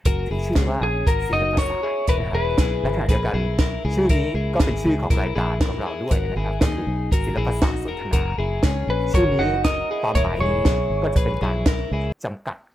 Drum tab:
HH |x-x-x-x-|x-x-x-x-|x-x-x-x-|x-x-x-x-|
SD |--o---o-|--o---o-|--o---o-|--o---o-|
BD |o-o-o-o-|o-o-o-o-|o-o-o-o-|o-o-o-o-|

HH |x-x-x-x-|x-x-x-x-|
SD |--o---o-|--o---o-|
BD |o-o-o-o-|o-o-o-o-|